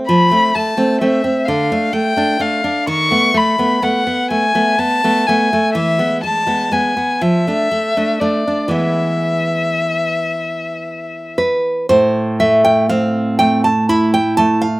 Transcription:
0.07 0.30 F3 medium
0.07 0.56 B5 medium
0.31 0.51 A3 medium
0.31 0.52 C4 medium
0.55 0.76 A3 medium
0.55 1.00 A5 medium
0.77 0.98 A3 soft
0.77 0.98 C4 medium
1.01 1.21 A3 medium
1.01 1.22 C4 medium
1.01 1.47 E5 medium
1.24 1.47 C4 medium
1.45 1.70 D3 medium
1.45 1.94 F5 medium
1.72 1.92 A3 medium
1.72 1.92 D4 medium
1.93 2.16 A3 medium
1.93 2.42 G5 medium
2.17 2.38 A3 medium
2.17 2.38 D4 medium
2.39 2.61 A3 medium
2.39 2.62 D4 medium
2.39 2.88 F5 medium
2.64 2.88 D4 medium
2.87 3.11 D#3 medium
2.87 3.38 C#6 medium
3.11 3.33 A3 medium
3.11 3.34 B3 medium
3.34 3.57 A3 medium
3.34 3.84 B5 medium
3.58 3.81 A3 medium
3.58 3.81 B3 medium
3.82 4.04 A3 medium
3.82 4.04 B3 medium
3.82 4.30 F#5 medium
4.07 4.44 B3 medium
4.30 4.54 A3 medium
4.30 4.80 G#5 medium
4.55 4.76 A3 medium
4.55 4.76 B3 medium
4.79 5.03 B3 medium
4.79 5.28 A5 medium
5.04 5.25 A3 medium
5.04 5.25 B3 medium
5.27 5.49 A3 medium
5.27 5.49 B3 medium
5.27 5.73 G#5 medium
5.53 5.75 A3 medium
5.74 5.98 E3 medium
5.74 6.21 E5 medium
5.99 6.20 G#3 medium
5.99 6.20 B3 medium
6.23 6.45 G#3 soft
6.23 6.73 A5 medium
6.47 6.68 G#3 medium
6.47 6.69 B3 medium
6.71 6.93 G#3 medium
6.71 6.94 B3 medium
6.71 7.23 G#5 medium
6.97 7.21 B3 medium
7.21 7.45 F3 medium
7.21 8.22 E5 medium
7.47 7.68 A3 soft
7.47 7.69 D4 medium
7.71 7.96 A3 medium
7.97 8.18 A3 soft
7.97 8.18 D4 medium
8.20 8.43 A3 medium
8.20 8.43 D4 medium
8.20 8.73 D5 medium
8.47 8.71 D4 soft
8.68 11.85 E3 medium
8.68 11.86 G#3 soft
8.68 11.87 B3 soft
8.68 11.39 E5 medium
11.38 11.88 B4 medium
11.89 14.80 A2 medium
11.89 12.38 C5 medium
12.40 12.89 A3 medium
12.40 12.64 E5 medium
12.65 12.89 G5 medium
12.89 13.68 C4 medium
12.89 13.37 F5 medium
13.39 14.17 A3 medium
13.39 13.63 G5 loud
13.64 13.88 A5 medium
13.89 14.66 E4 medium
13.89 14.13 B5 loud
14.14 14.37 G5 loud
14.37 14.80 A3 medium
14.37 14.61 A5 loud
14.62 14.80 F5 medium

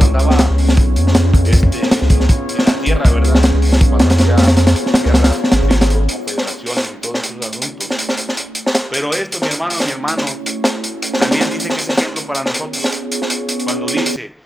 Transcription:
0.01 0.48 C#2 loud
0.01 kick loud
0.01 closed hi-hat medium
0.19 closed hi-hat medium
0.30 snare medium
0.39 snare loud
0.39 closed hi-hat medium
0.50 0.79 C#2 medium
0.58 1.51 B3 medium
0.58 1.51 C#4 medium
0.58 1.51 F4 medium
0.58 1.51 G#4 medium
0.58 1.51 C#5 medium
0.58 open hi-hat medium
0.69 snare medium
0.77 0.97 B1 loud
0.77 kick loud
0.77 closed hi-hat medium
0.96 1.71 F2 loud
0.96 closed hi-hat medium
1.07 snare soft
1.15 snare loud
1.15 closed hi-hat medium
1.33 kick loud
1.33 closed hi-hat medium
1.45 closed hi-hat soft
1.52 kick loud
1.52 closed hi-hat medium
1.63 kick loud
1.72 closed hi-hat medium
1.82 snare soft
1.91 snare loud
1.91 closed hi-hat medium
2.01 2.28 C#2 medium
2.01 snare soft
2.10 3.03 B3 medium
2.10 3.03 C#4 medium
2.10 3.03 F4 medium
2.10 3.03 G#4 medium
2.10 3.03 C#5 medium
2.10 kick medium
2.10 closed hi-hat medium
2.20 snare soft
2.29 kick loud
2.29 closed hi-hat medium
2.49 closed hi-hat medium
2.59 snare soft
2.67 snare loud
2.67 closed hi-hat medium
2.86 2.95 G#1 medium
2.86 closed hi-hat medium
3.05 3.52 C#2 loud
3.05 kick loud
3.05 closed hi-hat medium
3.24 closed hi-hat medium
3.35 snare medium
3.43 snare loud
3.43 closed hi-hat medium
3.53 3.83 C#2 medium
3.62 4.55 B3 medium
3.62 4.55 C#4 medium
3.62 4.55 F4 medium
3.62 4.55 G#4 medium
3.62 4.55 C#5 medium
3.62 open hi-hat medium
3.72 snare medium
3.81 4.02 B1 loud
3.81 kick loud
3.81 closed hi-hat medium
3.99 4.75 F2 loud
3.99 snare loud
3.99 closed hi-hat medium
4.10 snare loud
4.10 closed hi-hat medium
4.18 snare loud
4.18 closed hi-hat medium
4.37 snare medium
4.37 closed hi-hat medium
4.43 snare medium
4.43 closed hi-hat medium
4.47 snare loud
4.47 closed hi-hat medium
4.56 snare loud
4.56 closed hi-hat medium
4.67 snare loud
4.67 closed hi-hat medium
4.76 closed hi-hat medium
4.86 snare soft
4.94 snare loud
4.94 closed hi-hat medium
5.05 5.31 C#2 medium
5.05 snare soft
5.14 6.07 B3 medium
5.14 6.07 C#4 medium
5.14 6.07 F4 medium
5.14 6.07 G#4 medium
5.14 6.07 C#5 medium
5.14 snare loud
5.14 closed hi-hat medium
5.24 snare loud
5.24 closed hi-hat medium
5.32 closed hi-hat medium
5.44 snare soft
5.51 5.61 G#1 loud
5.51 snare loud
5.51 closed hi-hat medium
5.62 6.08 G#1 loud
5.71 snare loud
5.71 closed hi-hat medium
5.81 snare loud
5.81 closed hi-hat medium
5.90 closed hi-hat medium
6.09 9.10 A3 medium
6.09 9.10 C#4 medium
6.09 9.11 E4 medium
6.09 9.10 F#4 medium
6.09 9.11 C#5 loud
6.09 closed hi-hat medium
6.27 closed hi-hat medium
6.38 snare soft
6.47 closed hi-hat medium
6.66 open hi-hat medium
6.77 snare medium
6.84 closed hi-hat medium
7.03 closed hi-hat medium
7.14 snare soft
7.23 closed hi-hat medium
7.42 closed hi-hat medium
7.53 closed hi-hat soft
7.62 closed hi-hat medium
7.80 closed hi-hat medium
7.90 snare soft
7.99 closed hi-hat medium
8.09 snare soft
8.17 closed hi-hat medium
8.29 snare soft
8.37 closed hi-hat medium
8.55 closed hi-hat medium
8.66 snare medium
8.75 snare medium
8.75 closed hi-hat medium
8.94 closed hi-hat medium
9.12 12.14 A3 medium
9.12 12.14 C#4 medium
9.12 12.14 E4 medium
9.12 12.14 F#4 medium
9.12 12.14 C#5 loud
9.12 closed hi-hat medium
9.32 closed hi-hat medium
9.42 snare soft
9.51 closed hi-hat medium
9.70 open hi-hat medium
9.80 snare soft
9.88 closed hi-hat medium
10.08 closed hi-hat medium
10.17 snare soft
10.27 closed hi-hat medium
10.46 closed hi-hat medium
10.64 snare medium
10.64 closed hi-hat medium
10.84 closed hi-hat medium
11.02 closed hi-hat medium
11.13 snare soft
11.22 snare loud
11.22 closed hi-hat medium
11.31 snare loud
11.31 closed hi-hat medium
11.41 snare loud
11.41 closed hi-hat medium
11.51 closed hi-hat soft
11.60 closed hi-hat medium
11.70 snare soft
11.78 closed hi-hat medium
11.89 snare soft
11.97 snare loud
11.97 closed hi-hat medium
12.16 14.16 B3 medium
12.16 14.16 C#4 medium
12.16 14.16 F4 medium
12.16 14.16 G#4 medium
12.16 14.16 C#5 loud
12.16 closed hi-hat medium
12.35 closed hi-hat medium
12.46 snare soft
12.54 closed hi-hat medium
12.73 open hi-hat medium
12.84 snare medium
12.92 closed hi-hat medium
13.11 closed hi-hat medium
13.22 snare soft
13.30 closed hi-hat medium
13.49 closed hi-hat medium
13.59 closed hi-hat soft
13.68 closed hi-hat medium
13.88 closed hi-hat medium
13.97 snare soft
14.06 closed hi-hat medium

